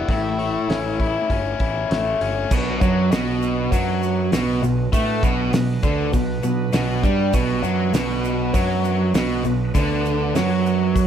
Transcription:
0.08 A1 A2 E4, kick, open hi-hat
0.38 A3, open hi-hat
0.68 A1 C#4, snare, open hi-hat
1.00 E4, kick, open hi-hat
1.30 G1 C#4, kick, open hi-hat
1.60 A1 E4, kick, open hi-hat
1.91 A1 A3, snare, open hi-hat
2.21 G1 C#4, open hi-hat
2.50 B1 B2 B3 D4 F#4 B4, kick, crash, shaker
2.81 F#2 F#3, kick, shaker
3.11 B1 B2, snare, open hi-hat, shaker
3.42 shaker
3.72 F#2 F#3, kick, open hi-hat, shaker
4.03 shaker
4.32 B1 B2, snare, open hi-hat, shaker
4.63 B1 B2, shaker
4.93 A2 A3 B3 D4 F#4 B4, kick, open hi-hat, shaker
5.23 B1 B2, kick, shaker
5.53 B1 B2, snare, open hi-hat, shaker
5.83 D2 D3, kick, shaker
6.13 B1 B2, kick, open hi-hat, shaker
6.43 B1 B2, shaker
6.73 B1 B2, snare, open hi-hat, shaker
7.03 G2 G3, kick, shaker
7.33 B1 B2 B3 D4 F#4 B4, kick, open hi-hat, shaker
7.63 F#2 F#3, shaker
7.93 B1 B2, snare, open hi-hat, shaker
8.25 shaker
8.54 F#2 F#3, kick, open hi-hat, shaker
8.84 shaker
9.14 B1 B2, snare, open hi-hat, shaker
9.44 B1 B2, shaker
9.75 D2 D3 B3 D4 F#4 B4, kick, open hi-hat, shaker
10.06 shaker
10.35 F#2 F#3, snare, open hi-hat, shaker
10.66 shaker
10.96 kick, open hi-hat, shaker

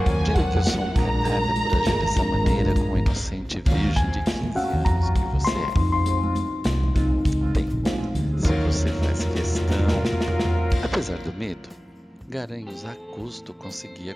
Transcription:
Already playing: F3 F#3 A#3 C#4 F4 A#4
0.06 D#2 F3 F#3 C#4 A#4 G#5, muted clean electric guitar stroke, kick, closed hi-hat, muted conga
0.35 C#4 F4 C5 F#5, kick, closed hi-hat, high conga
0.54 F2, muted clean electric guitar stroke
0.66 snare, closed hi-hat
0.82 muted clean electric guitar stroke, high conga
0.95 A#1 G#3 D4 F4 G#4 A#4 A#5, kick, snare, closed hi-hat, muted conga, low conga
1.13 muted clean electric guitar stroke
1.25 D4 G#4 A#4, closed hi-hat, muted conga
1.43 muted clean electric guitar stroke, high conga
1.56 muted clean electric guitar stroke, closed hi-hat, muted conga, high conga
1.72 D4 G#4 A#4, kick, high conga
1.84 G#1 D4 G#4 A#4, snare, closed hi-hat
2.03 high conga, low conga
2.14 G#3 D4 F4 A#4, muted clean electric guitar stroke, kick, snare, closed hi-hat, muted conga
2.32 G#1 D4 G#4 A#4
2.44 A#1 G#3 D4 F4 A#4, muted clean electric guitar stroke, kick, closed hi-hat, muted conga
2.64 F#1
2.75 D4 G#4 A#4, kick, closed hi-hat, muted conga, high conga
2.93 G#1, muted clean electric guitar stroke
3.06 kick, crash
3.65 D#2 F#3 C#4 F4, kick, crash, muted conga
3.84 high conga
3.96 G#5, kick, closed hi-hat, high conga
4.14 muted clean electric guitar stroke
4.26 muted clean electric guitar stroke, snare, closed hi-hat
4.43 muted clean electric guitar stroke, high conga, low conga
4.55 F#3 C#4 F4 F#4 F5 F#5, muted fingered electric bass stroke, open hi-hat, muted conga
4.73 D#2, muted clean electric guitar stroke
4.85 F2 A#5, muted clean electric guitar stroke, kick, closed hi-hat, muted conga
5.01 F#3 C#4 F4
5.15 muted clean electric guitar stroke, kick, closed hi-hat, muted conga, high conga
5.33 C#2, muted clean electric guitar stroke
5.45 F#3 C#4 F4 C6, snare, closed hi-hat, muted conga
5.63 high conga
5.74 F2 F3 C4 D#4, muted clean electric guitar stroke, kick, open hi-hat, muted conga, low conga
5.92 G#3 C4 F4 C6
6.05 G#3 C4 F4, closed hi-hat, muted conga
6.23 high conga
6.35 closed hi-hat, muted conga, high conga
6.52 muted clean electric guitar stroke
6.64 C2, muted clean electric guitar stroke, snare, closed hi-hat
6.82 muted clean electric guitar stroke, high conga, low conga
6.94 C2 F3 G#3 C4 D#4 F4, kick, snare, closed hi-hat, muted conga
7.12 muted clean electric guitar stroke
7.25 C#2, muted clean electric guitar stroke, kick, closed hi-hat, muted conga
7.41 G#3 C4 F4
7.54 muted clean electric guitar stroke, kick, closed hi-hat, muted conga, high conga
7.71 A#1, muted clean electric guitar stroke
7.83 G#3 C4 F4, snare, closed hi-hat, muted conga
8.03 high conga
8.15 D2, muted clean electric guitar stroke, closed hi-hat, low conga
8.31 G#3 C4 G#4
8.39 F#3 D#4
8.44 D#2 F#3 C#4 F4 A#4, kick, crash, high conga
8.50 C#5
8.75 floor tom
8.86 snare
8.94 floor tom
9.02 snare
9.09 floor tom
9.19 snare
9.27 floor tom
9.35 snare
9.44 floor tom
9.55 snare
9.61 floor tom
9.71 snare
9.79 floor tom
9.88 snare
9.94 floor tom
10.05 snare
10.13 floor tom
10.21 snare
10.28 floor tom
10.40 snare
10.45 floor tom
10.72 kick, crash

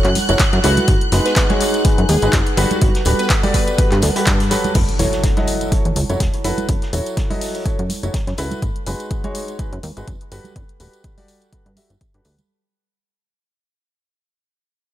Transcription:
Already playing: E4 C#5 F#5 A5 F#6
0.04 F#2, clap, closed hi-hat
0.15 closed hi-hat, open hi-hat, tambourine, high conga
0.29 F#1 F#3 E4 F#4 A4 C#5, closed hi-hat, tambourine
0.39 kick, snare, clap, closed hi-hat, tambourine
0.53 F#2, snare, closed hi-hat
0.64 C#2 E4 F#4 A4 B4, closed hi-hat, open hi-hat, tambourine
0.77 closed hi-hat, tambourine, high conga
0.88 G#1 D#4, kick, closed hi-hat, tambourine
1.01 B4, closed hi-hat
1.11 F#1 G#3 D#4 F#4 G#4 B4, snare, closed hi-hat, open hi-hat, tambourine
1.26 B4, snare, closed hi-hat, tambourine
1.36 B4 G#5, kick, snare, clap, closed hi-hat
1.50 G#3 D#4 F#4 G#4 C#5, snare, closed hi-hat, high conga
1.61 closed hi-hat, open hi-hat, tambourine
1.74 closed hi-hat, tambourine
1.85 G#3 D#4 F#4 G#4 B4, kick, closed hi-hat, tambourine
1.98 F#2, closed hi-hat
2.09 D#2 G#4, closed hi-hat, open hi-hat, tambourine, high conga
2.22 G#1 G#3 D#4 F#4 G#4 B4, closed hi-hat, tambourine
2.33 F#1, kick, snare, clap, closed hi-hat, tambourine
2.47 closed hi-hat
2.57 G1 G3 F#4 G4 A4 B4, closed hi-hat, open hi-hat, tambourine
2.71 closed hi-hat, tambourine, high conga
2.81 G1, kick, closed hi-hat, tambourine
2.95 snare, closed hi-hat
3.05 D1 G3 F#4 G4 A4 B4 A5, closed hi-hat, open hi-hat, tambourine
3.19 B4, closed hi-hat, tambourine
3.30 kick, snare, clap, closed hi-hat
3.43 G3 F#4 G4 A4 D5, open hi-hat, high conga
3.54 B4, kick, open hi-hat, tambourine
3.67 closed hi-hat, tambourine
3.78 G3 F#4 G4 A4 B4, kick, closed hi-hat, tambourine
3.91 G2, clap, closed hi-hat
4.02 D2, snare, closed hi-hat, open hi-hat, tambourine, high conga
4.16 G3 F#4 G4 A4 B4, closed hi-hat, tambourine
4.26 G2, kick, clap, closed hi-hat
4.40 snare, closed hi-hat
4.51 F#3 F#4 G4 A4 B4, closed hi-hat, open hi-hat, tambourine
4.64 closed hi-hat, tambourine, high conga
4.74 F#1 E4, kick, closed hi-hat, crash, tambourine, impact
4.83 C#5
4.89 closed hi-hat
4.99 E1 F#3 E4 F#4 A4 C#5, snare, closed hi-hat, open hi-hat, tambourine
5.12 snare, closed hi-hat, tambourine
5.24 kick, snare, closed hi-hat, tambourine
5.37 F#3 E4 F#4 A4 D#5, snare, closed hi-hat, high conga
5.47 closed hi-hat, open hi-hat, tambourine
5.61 closed hi-hat, tambourine
5.72 F#3 E4 F#4 A4 C#5, kick, closed hi-hat
5.85 E2, closed hi-hat
5.96 C#2, closed hi-hat, open hi-hat, tambourine, high conga
6.10 F#1 F#3 E4 F#4 A4 C#5, closed hi-hat, tambourine
6.20 E1, kick, snare, closed hi-hat, tambourine
6.33 closed hi-hat
6.44 F#1 F#3 E4 F#4 A4 B4, closed hi-hat, open hi-hat, tambourine
6.58 closed hi-hat, tambourine, high conga
6.69 F#1, kick, closed hi-hat, tambourine
6.82 snare, closed hi-hat
6.93 E1 F#3 E4 F#4 A4 C#5, closed hi-hat, open hi-hat, tambourine
7.06 closed hi-hat, tambourine
7.17 kick, snare, closed hi-hat
7.30 F#3 E4 F#4 A4 D#5, open hi-hat, high conga
7.41 open hi-hat, tambourine
7.55 closed hi-hat, tambourine
7.65 F#3 E4 F#4 A4 C#5, kick, closed hi-hat, tambourine
7.79 F#2, closed hi-hat
7.89 closed hi-hat, open hi-hat, tambourine, high conga
8.03 F#1 F#3 E4 F#4 A4 C#5, closed hi-hat, tambourine
8.14 kick, snare, closed hi-hat, tambourine
8.27 F#2, snare, closed hi-hat
8.38 C#2 E4 F#4 A4 B4, closed hi-hat, open hi-hat, tambourine
8.51 closed hi-hat, tambourine, high conga
8.62 G#1 D#4, kick, closed hi-hat, tambourine
8.71 B4
8.76 closed hi-hat
8.87 F#1 G#3 D#4 F#4 G#4 B4, open hi-hat, tambourine
9.00 closed hi-hat, tambourine
9.11 kick, closed hi-hat, tambourine
9.24 G#3 D#4 F#4 G#4 C#5, closed hi-hat, high conga
9.35 open hi-hat, tambourine
9.39 G#5
9.48 closed hi-hat, tambourine
9.59 G#3 D#4 F#4 G#4 B4, kick, closed hi-hat, tambourine
9.73 F#2, closed hi-hat
9.83 D#2, open hi-hat, tambourine, high conga
9.97 G#1 G#3 D#4 F#4 G#4 B4, closed hi-hat, tambourine
10.08 F#1, kick, closed hi-hat, tambourine
10.21 closed hi-hat
10.32 G1 G3 F#4 G4 A4 B4, open hi-hat, tambourine
10.44 closed hi-hat, tambourine, high conga
10.56 G1, kick, closed hi-hat
10.69 closed hi-hat
10.80 D1 G3 F#4 G4 A4 B4, open hi-hat, tambourine
10.93 closed hi-hat, tambourine
11.04 kick, closed hi-hat, tambourine
11.18 G3 F#4 G4 A4 D5, open hi-hat, high conga
11.28 A5, open hi-hat, tambourine
11.41 closed hi-hat, tambourine
11.53 G3 F#4 G4 A4 B4, kick, closed hi-hat, tambourine
11.66 G2, closed hi-hat
11.76 G3 F#4 G4 A4 E5, open hi-hat, tambourine, high conga
11.90 G1, closed hi-hat, tambourine
12.01 kick, closed hi-hat, tambourine
12.14 G2 G3 F#4 G4 A4 B4, closed hi-hat
12.25 D2, open hi-hat, tambourine
12.38 closed hi-hat, tambourine, high conga

